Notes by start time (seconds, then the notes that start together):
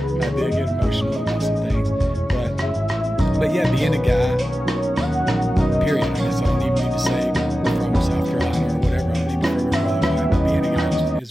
Already playing: C#2 E3 B3 D#4 G#4 B4
0.08 G#3 B3 D#4, shaker
0.21 E3 G#3 B3 D#4, cross-stick, closed hi-hat, shaker
0.26 C#5
0.37 G#3 B3 D#4 D#5, shaker
0.52 F#1, closed hi-hat, shaker
0.57 E5
0.67 G#3 B3 D#4, shaker
0.81 A1 A2 E3 G#3 A3 C#4 G#4, kick, closed hi-hat, shaker
0.85 E4 D#5
0.97 C#5, shaker
1.12 D#5, closed hi-hat, shaker
1.26 A1 G#3 C#4 E4, cross-stick, shaker
1.40 A2 E3 G#3 A3 C#4 G#4, closed hi-hat, shaker
1.44 E4
1.56 shaker
1.70 G#1 A2 G#3 C#4 E4 C#5, kick, closed hi-hat, shaker
1.85 shaker
2.01 E1, kick, closed hi-hat, shaker
2.15 G#3 C#4 E4, shaker
2.30 A2 G#3 C#4, muted picked electric bass stroke, kick, cross-stick, closed hi-hat, shaker
2.34 E4
2.45 F#1, shaker
2.58 A2 G#3 C#4 E5, cross-stick, closed hi-hat, shaker
2.63 E4
2.74 G#1 G#3 C#4 E4, shaker
2.89 A1, cross-stick, closed hi-hat, shaker
3.04 G#3 C#4 E4, shaker
3.18 B1 B2 D#3 F#3 A#3 B3 C#4 D#4 C#5 D#5 F#5 A#5 D#6, kick, closed hi-hat, tambourine, shaker
3.34 shaker
3.48 B2 D#3 A#3 C#4, closed hi-hat, shaker
3.64 B1, cross-stick, shaker
3.77 A#1 B2 D#3 A#3 C#4, closed hi-hat, tambourine, shaker
3.82 B4
3.92 shaker
4.07 B1 B2 D#3 A#3 C#4, kick, closed hi-hat, tambourine, shaker
4.22 A#3 C#4, shaker
4.28 D#3
4.39 B2 D#3 A#3 C#4 C#5, closed hi-hat, tambourine, shaker
4.53 D#3 A#3 C#4, shaker
4.66 F#3 B3 C#4 D#4 A#4, cross-stick, closed hi-hat, tambourine, shaker
4.83 shaker
4.96 D#2 B2 D#3 A#3 C#4 F#5, cross-stick, closed hi-hat, tambourine, shaker
5.12 shaker
5.26 A#1 B2 D#3 F#3 A#3 B3 C#4 D#4 A#4, cross-stick, closed hi-hat, tambourine, shaker
5.30 C#4
5.42 D#3 A#3 C#4, shaker
5.56 B1 B2 D#3 F#3 A#3 B3 C#4 D#4 A#4, kick, closed hi-hat, tambourine, shaker
5.60 C#4 D#5
5.72 shaker
5.87 B2 D#3 A#3 C#4, closed hi-hat, tambourine, shaker
6.01 B1, cross-stick, shaker
6.15 A#1 B2 D#3 A#3 C#4, closed hi-hat, tambourine, shaker
6.20 C#5
6.30 shaker
6.45 B1 B2 D#3 A#3, kick, closed hi-hat, tambourine, shaker
6.49 C#4
6.60 A#3 C#4, shaker
6.64 D#3
6.75 B2 D#3 A#3 C#4 D#5, closed hi-hat, tambourine, shaker
6.90 D#3 A#3 C#4, shaker
7.04 F#3 B3 C#4 D#4 A#4, cross-stick, closed hi-hat, tambourine, shaker
7.21 shaker
7.35 D#2 B2 D#3 A#3 C#4, cross-stick, closed hi-hat, tambourine, shaker
7.50 shaker
7.63 A#1 B2 D#3 F#3 A#3 B3 C#4 D#4 A#4, cross-stick, closed hi-hat, tambourine, shaker
7.67 C#4
7.79 D#3 A#3 C#4, shaker
7.93 E2 E3 G3 B3 C#4 E4 G4 B4 G5, kick, closed hi-hat, tambourine, shaker
8.10 shaker
8.22 E3 B3 C#4 G4, closed hi-hat, tambourine, shaker
8.39 E2, cross-stick, shaker
8.52 D#2 E3 B3 C#4 G4, closed hi-hat, tambourine, shaker
8.69 shaker
8.81 E2 E3 B3 C#4 G4, kick, closed hi-hat, tambourine, shaker
8.96 B3 C#4 G4, shaker
9.11 E3 B3 C#4 G4, closed hi-hat, shaker
9.26 B3 C#4 G4, shaker
9.42 G3 B3 C#4 E4 B4, cross-stick, closed hi-hat, tambourine, shaker
9.59 shaker
9.71 G2 E3 B3 C#4 G4 E5, cross-stick, closed hi-hat, tambourine, shaker
9.88 shaker
10.01 D#2 E3 G3 B3 C#4 E4 G4 B4, cross-stick, closed hi-hat, tambourine, shaker
10.16 B3 C#4 G4, shaker
10.30 E2 E3 G3 B3 C#4 E4 G4 B4 D#5 C#6, kick, closed hi-hat, tambourine, shaker
10.48 shaker
10.61 E3 B3 C#4 G4, closed hi-hat, shaker
10.76 E2, cross-stick, shaker
10.91 D#2 E3 B3 C#4 G4, closed hi-hat, tambourine, shaker
11.06 shaker